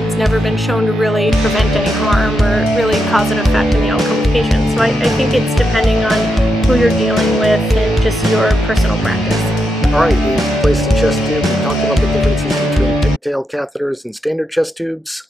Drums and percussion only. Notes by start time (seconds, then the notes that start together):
0.25 kick, open hi-hat
1.33 kick, crash
1.59 kick, crash
1.86 snare, crash
2.12 kick, crash
2.39 kick, crash
2.66 crash
2.92 snare, crash
3.19 crash
3.45 kick, crash
3.72 kick, crash
3.99 snare, crash
4.24 kick, crash
4.51 kick, crash
4.78 crash
5.04 snare, crash
5.31 crash
5.57 kick, crash
5.84 kick, crash
6.10 snare, crash
6.37 kick, crash
6.63 kick, crash
6.90 crash
7.16 snare, crash
7.44 crash
7.71 kick, crash
7.97 kick, crash
8.24 snare, crash
8.51 kick, crash
8.77 kick, crash
9.05 crash
9.30 snare, crash
9.57 crash
9.84 kick, crash
10.11 kick, crash
10.38 snare, crash
10.63 kick, crash
10.90 kick, crash
11.17 crash
11.43 snare, crash
11.70 crash
11.97 kick, crash
12.24 kick, crash
12.50 snare, crash
12.76 kick, crash
13.02 kick, crash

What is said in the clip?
It's never been shown to really prevent any harm or really cause an effect in the outcome of patients. So I, I think it's depending on who you're dealing with and just your personal practice. All right, we've placed a chest tube. We talked about the differences between pigtail catheters and standard chest tubes.